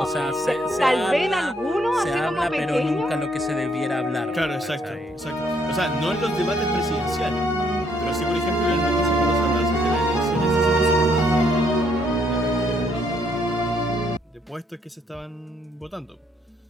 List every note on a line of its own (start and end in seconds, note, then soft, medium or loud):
0.00 0.69 D#3 medium
0.00 0.71 F#4 medium
0.00 1.30 D#5 medium
0.00 0.68 A#5 soft
0.69 1.27 B2 soft
0.69 1.28 G#4 medium
0.69 2.21 G#5 soft
1.57 2.44 A#2 soft
1.57 2.48 F4 medium
1.57 2.51 D5 soft
2.47 3.29 D#3 soft
2.47 4.76 D#4 soft
2.47 4.90 D#5 soft
2.47 4.85 F#5 soft
3.39 3.86 G#3 soft
3.85 4.31 F#3 soft
4.30 4.77 F3 soft
4.76 5.21 D#3 soft
5.21 7.82 D#2 soft
5.21 7.84 A#3 soft
5.21 6.10 A#3 medium
5.21 6.15 D#4 medium
5.21 5.42 A#4 soft
5.21 6.10 D#5 medium
5.21 7.82 F#5 soft
5.45 5.68 D#5 soft
5.68 5.91 F#5 soft
5.91 6.14 D#5 soft
6.13 6.58 G#3 soft
6.13 7.02 G#4 medium
6.13 6.36 A#4 soft
6.13 7.00 G#5 medium
6.35 6.57 D#5 soft
6.58 7.01 F#3 soft
6.58 6.79 F#5 soft
6.79 7.01 D#5 soft
7.00 7.43 A#3 medium
7.00 7.86 F#4 medium
7.00 7.22 A#4 soft
7.00 7.86 F#5 medium
7.21 7.43 D#5 soft
7.43 7.86 G#3 medium
7.43 7.65 F#5 medium
7.64 7.86 D#5 soft
7.85 10.32 D2 medium
7.85 8.05 A#3 medium
7.85 8.68 A#3 medium
7.85 9.75 F4 medium
7.85 9.70 F5 medium
7.85 10.32 F5 medium
8.07 8.28 D4 medium
8.27 8.49 F4 medium
8.49 8.70 G#4 medium
8.70 9.53 D4 medium
8.70 8.91 F4 medium
8.91 9.12 D4 medium
9.12 9.32 A#3 medium
9.32 9.53 D4 medium
9.53 10.36 A#3 medium
9.53 9.73 F4 medium
9.73 9.95 F#4 medium
9.73 9.94 G#4 medium
9.73 9.94 F#5 medium
9.93 10.15 F4 medium
9.93 10.14 A#4 medium
9.93 10.15 A#5 medium
10.15 10.36 D4 medium
10.15 10.35 G#4 medium
10.15 10.36 G#5 medium
10.35 11.88 D#2 medium
10.35 12.01 D#2 medium
10.35 11.57 D#3 medium
10.35 10.77 F#3 medium
10.35 11.15 A#3 medium
10.35 11.15 F#4 medium
10.35 11.20 A#4 loud
10.35 11.16 D#5 medium
10.35 11.18 A#5 medium
10.78 11.20 G#3 medium
11.19 12.04 A#3 medium
11.19 12.03 A#3 medium
11.19 12.02 F#4 medium
11.19 11.42 F#4 medium
11.19 12.03 D#5 medium
11.19 11.41 F#5 medium
11.40 11.62 F4 medium
11.40 11.61 F5 medium
11.60 11.85 D#4 medium
11.60 11.83 D#5 medium
11.83 12.06 C#4 medium
11.83 12.04 C#5 medium
12.03 12.98 B1 medium
12.03 12.94 B1 soft
12.03 12.95 B3 medium
12.03 12.65 D#4 medium
12.03 12.94 G#4 medium
12.03 12.95 D#5 medium
12.03 12.93 D#5 medium
12.93 14.17 A#1 soft
12.93 14.17 D3 soft
12.93 13.75 A#3 soft
12.93 13.75 F4 medium
12.93 14.17 F4 medium
12.93 14.17 D5 medium
12.93 14.17 F5 medium
13.84 14.17 G#3 medium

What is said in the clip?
O sea, se, tal vez en algunos, así como pequeño. pero nunca lo que se debiera hablar. Claro, exacto, exacto. O sea, no en los debates presidenciales. Pero sí, por ejemplo, en las noticias cuando se hablaba acerca de las elecciones y se mencionaba lo, lo, la cantidad de, de, de, de, puestos que se estaban votando.